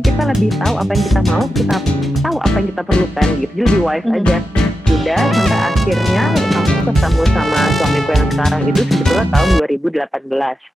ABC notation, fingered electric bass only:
X:1
M:4/4
L:1/16
Q:1/4=100
K:Amix
V:1 name="Fingered electric bass" clef=bass
A,,2 A,, D,2 G,, z A,,2 z G,, z C,2 z2 | A,,, z2 A,,, z A,,, z2 A,,, z3 A,,, z A,,, z | A,, z A,,2 A,, z A,, A,,3 G,,2 C,2 E,, z | A,, z G,, z C, z C, C,4- C, E,,2 z2 |]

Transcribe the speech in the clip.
kita lebih tahu apa yang kita mau kita tahu apa yang kita perlukan gitu. Jadi lebih wise hmm. aja. Sudah sampai akhirnya aku ketemu sama suamiku yang sekarang itu sebetulnya tahun 2018